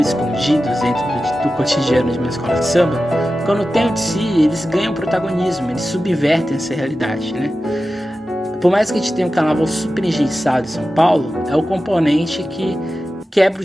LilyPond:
<<
  \new Staff \with { instrumentName = "Grand piano" } { \time 3/4 \key a \major \tempo 4 = 96 << { d''16 fis''16 e''16 d''16 fis''16 b''16 a''16 gis''16 fis''16 e''16 d''16 cis''16 | b'4 e''16 d''16 cis''16 d''16 e''4 | a''2 r4 | cis'4 e'4 e'8 fis'8 |
gis'4 fis'4 b8. r16 | a4 d'4 d'8 e'8 | fis'4 e'8 cis'8 b8. r16 | } \\ { <fis' b'>4. r4. | e'4 <gis' b'>4 <gis' b'>4 | <cis'' e''>2 r4 | e4 <b cis'>4. r8 |
cis'4 cis'4. r8 | <e fis>4 <fis a>4. r8 | b4. r8 <e gis>4 | } >> }
  \new Staff \with { instrumentName = "Grand piano" } { \clef bass \time 3/4 \key a \major <fis,, fis,>8 d8 d'8 d8 d'8 d8 | <e,, e,>8 b,8 <e,, e,>8 b,8 e8 gis8 | <a,, a,>8 e8 cis'8 <e' cis''>8 <e e''>8 <cis' fis''>8 | a,2 <a b cis'>4 |
a,2 <fis gis cis'>4 | d,2 <e fis>4 | e,2. | }
>>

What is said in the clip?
escondidos dentro do, do, cotidiano de uma escola de samba, quando tem o desfile, eles ganham protagonismo, eles subvertem essa realidade, né? Por mais que a gente tenha um carnaval super engessado em São Paulo, é o componente que quebra